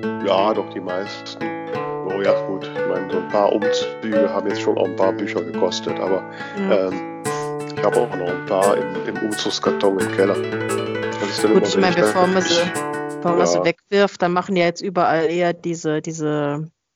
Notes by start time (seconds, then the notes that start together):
Already playing: A2 C#5 E5
0.03 A3
0.20 C#5
0.38 E3
0.55 D5
0.89 C#4
1.06 E5
1.41 E3
1.67 B4
1.73 D3 A4
2.10 F#4
2.25 D3 C#5
2.61 A4
2.76 D4 B4
2.96 F#4
3.10 A3 A4
3.30 G4
3.62 F#4 B4
3.81 A4
4.12 A3 C#5
4.50 A2
4.85 C#5
5.02 A2
5.37 E5
5.54 A3
5.72 C#5
5.89 E3
6.07 D4
6.40 C#4
6.57 E5
6.91 E3
7.25 D3, shaker
7.42 shaker
7.60 A4, shaker
7.77 D3
7.92 A4, shaker
8.12 F#4
8.27 D4 A4
8.47 A4
8.62 A3 B4, shaker
8.81 B4
8.95 A4
9.15 F#4
9.32 F#4, shaker
9.50 shaker
9.65 A3 G4
9.84 shaker
9.99 A2 A4 C#5, shaker
10.09 D5
10.18 B4, shaker
10.27 C#5
10.34 F#4 D5, shaker
10.44 E5
10.52 A2 A4
10.60 B4
10.69 G4 C#5, shaker
10.78 D5
10.86 A4
10.95 B4
11.02 A3 A4 C#5
11.12 D5
11.20 B4
11.29 C#5
11.38 E3 A4 F#5, shaker
11.47 E5
11.55 C#5
11.64 B4
11.72 F#4 A4
11.81 G4
11.89 C#4 A4
11.98 G4
12.06 F#4, shaker
12.15 E4
12.24 G4, shaker
12.32 F#4
12.41 E3 E4
12.50 D4
12.58 E4, shaker
12.66 F#4
12.75 D3, shaker
12.93 F#4, shaker
13.10 shaker
13.27 D3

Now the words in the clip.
Ja, doch die meisten. Oh ja, gut. Ich meine, so ein paar Umzüge haben jetzt schon auch ein paar Bücher gekostet, aber Ja. ähm, ich habe auch noch ein paar im, im Umzugskarton im Keller. Das ist dann Gut, immer, ich meine, bevor man sie, bevor man sie wegwirft, dann machen ja jetzt überall eher diese, diese,